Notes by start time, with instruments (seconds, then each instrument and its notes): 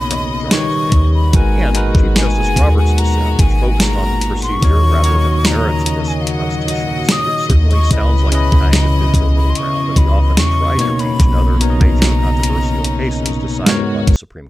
Already playing: 808-style bass B1, tine electric piano B2 A#3 B3 D#4 C#5, string section B2 C#3 C#4 D#5, flute B5
0.11 closed hi-hat
0.50 tine electric piano D#3 D#4 G4 B4 C#5, string section G3, flute C#6, snare, closed hi-hat
0.92 808-style bass D#2, kick, closed hi-hat
1.14 flute B5
1.33 808-style bass G#1, string section A#2 B2 G#3 F#4, tine electric piano G#3 D#4 F#4 A#4 B4, flute G#5, kick, closed hi-hat
1.74 tine electric piano G#3 D#4 F#4 A#4 B4, closed hi-hat
1.95 808-style bass G#1, kick
2.16 flute G#5, snare, closed hi-hat
2.36 808-style bass F#1
2.56 808-style bass D#2, kick, closed hi-hat
2.78 flute G#5
2.98 flute A#5, closed hi-hat
3.39 808-style bass G#1, flute G#5, kick, closed hi-hat
3.80 flute A#5, snare, closed hi-hat
4.21 closed hi-hat
4.42 flute C#6, closed hi-hat
4.61 808-style bass D#2, string section C#3 F#3 D#5, tine electric piano D#3 D#4 F#4 A#4 C#5, kick, closed hi-hat
5.02 tine electric piano D#3 D#4 F#4 A#4 C#5, closed hi-hat
5.45 flute A#5, snare, closed hi-hat
5.86 closed hi-hat
6.08 flute G#5
6.22 flute F5
6.27 flute F#5, closed hi-hat
6.68 flute F#5, closed hi-hat
7.09 flute D#6, snare, closed hi-hat
7.50 808-style bass D#2, kick, closed hi-hat
7.71 flute C#6, closed hi-hat
7.90 808-style bass C#2, string section B2 E3, tine electric piano C#3 C#4 E4 B4 D#5, flute B5, kick, closed hi-hat
8.31 tine electric piano C#3 C#4 E4 B4 D#5, flute B5, closed hi-hat
8.52 808-style bass C#2, kick
8.73 flute B5, snare, closed hi-hat
9.14 808-style bass C#2, kick, closed hi-hat
9.36 flute B5
9.50 flute C6
9.55 flute C#6, closed hi-hat
9.96 808-style bass C#2, flute B5, kick, closed hi-hat
10.37 808-style bass E2, flute C#6, snare, closed hi-hat
10.78 tine electric piano B2 A#3 B3 D#4 C#5, string section C#3 C#4 D#4, closed hi-hat
10.99 flute B5, closed hi-hat
11.20 808-style bass B1, kick, closed hi-hat
11.60 tine electric piano B2 B3 D#4 A#4 C#5, flute A#5, closed hi-hat
11.70 tine electric piano D#5
11.81 808-style bass B1, kick
12.02 snare, closed hi-hat
12.43 closed hi-hat
12.84 closed hi-hat
13.26 closed hi-hat
13.66 tine electric piano G#2 G#3 B3 F#4 A#4 C#5, string section C#3 F#4, snare, closed hi-hat
14.07 808-style bass G#1, kick, closed hi-hat